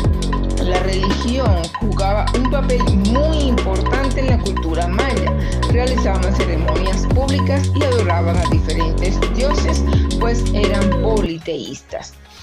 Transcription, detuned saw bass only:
0.04 F#1
1.11 C#2
1.81 F#1
2.52 F#1
2.87 B1
3.93 F#1
4.46 B1
5.16 D2
5.52 B1
5.69 B1
6.76 F#1
7.28 F#2
7.81 F#2
8.34 B1
8.52 F#1
9.57 C#2
10.11 F#1
10.81 A1
11.16 F#1

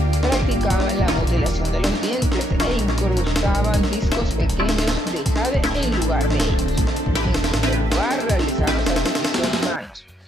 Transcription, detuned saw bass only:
Already playing: D2
0.32 G1
0.70 D#1
0.99 D#1
1.27 A#1
1.46 D#1
1.84 D#1
2.51 D#1
2.79 A#1
3.17 D#1
3.26 D#1
3.55 A#1
3.74 D1
4.02 D1
4.31 A1
4.50 D1
4.88 D1
5.54 D1
5.83 A1
6.02 A1
6.40 D1
6.78 A1
7.06 A1
7.35 E1
7.54 A1
7.91 A1
8.58 A1
8.87 E1

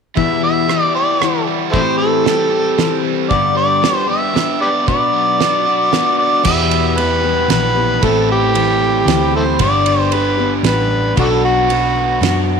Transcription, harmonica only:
0.17 E5
0.43 E5
0.96 D5
1.72 E4 A4 C5
1.98 A4
3.30 D5
3.57 D5
4.10 E5
4.61 G4 B4 D5
4.88 D5
6.18 D5
6.44 E5
6.98 B4
7.51 B4
8.04 A4
8.32 G4
9.36 E4 A4 C5
9.62 D5
10.00 C5
10.14 B4
10.67 B4
11.20 D4 F#4 A4
11.45 F#4

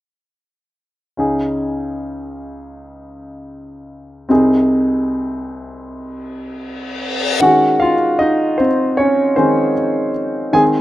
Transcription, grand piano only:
1.17 C#2 C#3 C#4 D#4 G#4
4.29 C2 C3 C4 D#4 G#4
7.40 D#3 G#3 C#4 F#4 F#5
7.80 F4 F5
8.19 D#4 D#5
8.58 C4 C5
8.97 C#4 C#5
9.36 D#3 G#3 C4 C#4 C5
10.53 D#3 G#3 C4 G#4 G#5

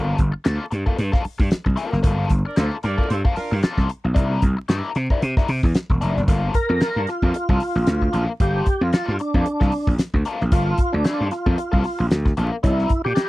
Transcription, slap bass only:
Already playing: G1
0.19 G1
0.46 D2
0.72 G2
0.99 G2
1.25 muted slap bass stroke
1.39 G2
1.52 muted slap bass stroke
1.66 C2
1.93 F#1
2.04 G1
2.30 G1
2.57 D2
2.84 G2
3.10 G2
3.37 muted slap bass stroke
3.52 G2
3.63 muted slap bass stroke
3.78 C2
4.05 B1
4.16 C2
4.43 C2
4.69 G2
4.96 C3
5.22 C3
5.49 C3
5.64 E2
5.90 E1
6.02 F1
6.17 F#1
6.28 G1
6.69 F2
6.96 G2
7.22 F2
7.49 C2
7.75 A#1
7.87 D2
8.14 A#1
8.40 G1
8.81 F2
8.93 muted slap bass stroke
9.08 G2
9.34 F2
9.61 C2
9.88 A#1
10.14 D2
10.42 A#1
10.52 G1
10.94 D2
11.21 G2
11.46 F2
11.73 C2
12.00 A#1
12.11 D2
12.37 A#1
12.64 C2
13.06 A#2
13.17 muted slap bass stroke

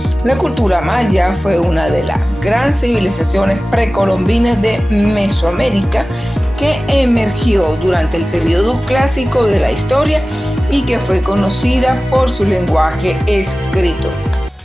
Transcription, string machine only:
Already playing: D#4 A#4 F#5 A#5
2.15 D4 F5 A#5
4.26 G#5
6.36 D#4 G#4 F#5 B5
8.47 F5
10.58 B4 F#5
12.68 E4 A#4 G5 C6

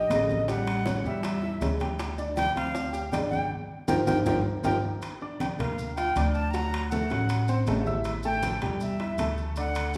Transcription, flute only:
Already playing: D#5
0.49 F#5
1.07 E5
2.36 G5
2.56 F5
3.12 G5
3.30 G5
3.88 G5
4.06 G5
4.26 G5
4.65 G5
5.40 G5
5.59 F5
5.96 G5
6.33 A5
6.51 A#5
6.90 F#5
8.25 G5
8.81 E5
9.59 F#5

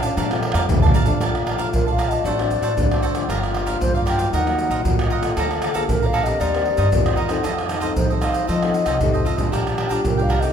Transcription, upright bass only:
0.17 A#2
0.54 F2
0.69 A#1
1.20 A#1
1.72 A#1
2.24 A1
2.61 A1
2.77 D2
3.29 G1
3.80 G2
4.33 D#2
4.70 A#1
4.85 D#2
5.37 D2
5.89 A#1
6.41 D#2
6.78 G2
6.93 E2
7.45 F2
7.97 F3
8.49 F3
8.86 C2
9.01 F2
9.52 A#1
10.04 C2

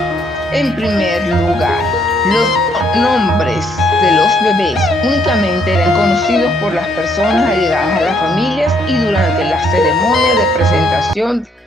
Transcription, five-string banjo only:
Already playing: F4
0.10 D#4
0.97 D#4
1.47 F4
1.68 G#4
1.93 A#4
2.43 C5
2.68 A#4
2.94 G#4
3.92 G#4
4.90 D#4
5.86 F4
6.35 D#4
6.86 D#4
7.33 F4
7.47 F4
7.81 D#4
8.05 G#4
8.79 D#4
9.29 F4
9.77 A#4
9.84 C5
9.89 A#4
10.23 C5
10.73 G#4

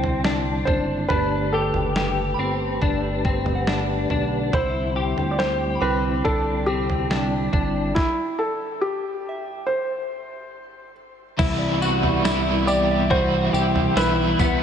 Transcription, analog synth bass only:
Already playing: C2
0.67 F#1
1.10 G1
1.75 F#1
2.38 G1
2.82 G1
4.10 B1
4.53 C2
5.17 D2
5.82 C2
6.25 C2
7.53 G1
11.39 C2
13.53 C2
13.96 B1
14.39 C2

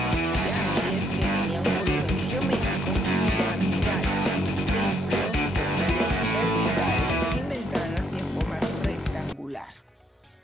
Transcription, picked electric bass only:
Already playing: B1
0.13 E2
0.35 F#1
0.47 F#1
0.58 G1
0.80 F#1
0.92 F#1
1.02 F#1
1.13 F#1
1.21 G1
1.45 F#1
1.67 F#1
1.77 muted picked electric bass stroke
1.87 D2
1.98 F#1
2.09 F#1
2.20 F#1
2.31 F#1
2.42 F#1
2.53 F#1
2.64 G1
2.77 F#1
2.87 F#1
2.95 F#1
3.07 F#1
3.28 A1
3.50 F#1
3.61 F#1
3.73 F#1
3.83 F#1
3.94 F#1
4.04 G1
4.25 F#1
4.37 F#1
4.48 F#1
4.56 F#1
4.69 G1
4.90 F#1
5.12 F#1
5.23 muted picked electric bass stroke
5.34 D2
5.46 F#1
5.56 G1
5.77 F#1
5.89 E2
6.11 F#1
6.23 A1
6.66 F#1
6.88 B1
7.10 E2
7.32 F#1
7.55 muted picked electric bass stroke
7.65 F#1
7.76 F#1
7.87 F#1
7.97 G1
8.10 F#1
8.20 F#1
8.32 F#1
8.41 A1
8.52 F#1
8.64 F#1
8.84 E2
8.96 F#1
9.17 F#1
9.30 F#1

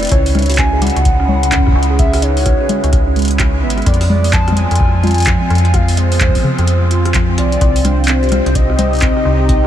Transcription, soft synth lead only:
0.12 C#5
0.35 C#5
0.59 G#5
0.82 F#5
1.99 E5
2.22 C#5
3.63 E5
3.86 D5
4.10 D5
4.33 A5
4.57 G#5
5.74 F5
5.97 C5
7.38 D5
7.85 C5
8.08 C5
8.55 D#5

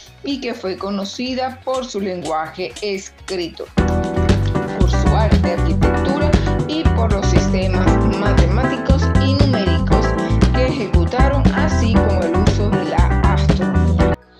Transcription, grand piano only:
3.77 E3 G3 B3 D4 F#4
5.81 E3 G3 B3 D4 F#4
7.85 E3 G3 A3 C4 G4
9.90 E3 G3 A3 C4 G4
11.94 E3 G3 B3 D4 F#4
13.99 E3 G3 B3 D4 F#4

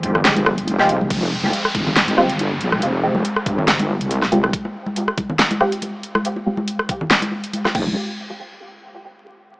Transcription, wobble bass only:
0.03 G1
0.68 F1
0.89 C2
1.10 F1
1.75 G1
2.61 A#1
2.82 F1
3.46 G1
4.01 C2
7.75 F1

